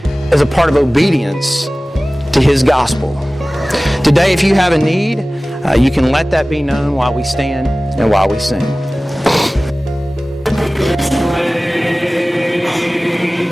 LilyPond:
<<
  \new Staff \with { instrumentName = "Clean electric guitar" } { \time 12/8 \key des \mixolydian \tempo 4. = 63 r4. aes'8 ces''8 des''8 fes''2~ fes''16 des''8 ces''16~ | ces''16 aes'8. f'2. r4 <des'' f''>8 <des'' f''>8 | <des'' f''>8 <ces'' ees''>8 <ces'' ees''>8 <ces'' ees''>8 des''2 r4 <des'' f''>8 <des'' f''>8 | }
  \new Staff \with { instrumentName = "Tine electric piano" } { \time 12/8 \key des \mixolydian <f' aes' ces'' ees''>8 <f' aes' ces'' ees''>8 <f' aes' ces'' ees''>8 <f' aes' ces'' des''>8 <f' aes' ces'' des''>8 <f' aes' ces'' ees''>8 <f' aes' ces'' ees''>8 <f' aes' ces'' ees''>8 <f' aes' ces'' des''>8 <f' aes' ces'' ees''>8 <f' aes' ces'' ees''>8 <f' aes' ces'' f''>8 | <f' aes' ces'' ees''>8 <f' aes' ces'' ees''>8 <f' aes' ces'' ees''>8 <f' aes' ces'' ees''>8 <f' aes' ces'' des''>8 <f' aes' ces'' f''>8 <f' aes' ces'' des''>8 <f' aes' ces'' des''>8 <f' aes' ces'' ees''>8 <f' aes' ces'' ees''>8 <f' aes' ces'' ees''>8 <f' aes' ces'' ees''>8 | <f' aes' ces'' ees''>8 <f' aes' ces'' des''>8 <f' aes' ces'' ees''>8 <f' aes' ces'' f''>8 <f' aes' ces'' ees''>8 <f' aes' ces'' f''>8 <f' aes' ces'' ees''>8 <f' aes' ces'' f''>8 <f' aes' ces'' des''>8 <f' aes' ces'' ees''>8 <f' aes' ces'' des''>8 <f' aes' ces'' ees''>8 | }
  \new Staff \with { instrumentName = "Fingered electric bass" } { \clef bass \time 12/8 \key des \mixolydian des,4. des4. des,4. des,4. | des,4. des4. des,4. des,4. | des,4. des4. des,4. des,4. | }
  \new DrumStaff \with { instrumentName = "Drums" } \drummode { \time 12/8 <cymc bd>8 cymr8 <cymr sn>8 <cymr sn>8 cymr8 cymr8 <bd cymr>8 cymr8 cymr8 <cymr sn>8 cymr8 cymr8 | <bd cymr>8 cymr8 cymr8 <cymr sn>8 cymr8 cymr8 <bd cymr>8 cymr8 cymr8 <cymr sn>8 cymr8 cymr8 | <bd cymr>8 cymr8 <cymr sn>8 <cymr sn>8 cymr8 cymr8 <bd cymr>8 cymr8 cymr8 <cymr sn>8 cymr8 cymr8 | }
>>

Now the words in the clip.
as a part of obedience to His gospel. Today, if you have a need, uh, you can let that be known while we stand and while we sing.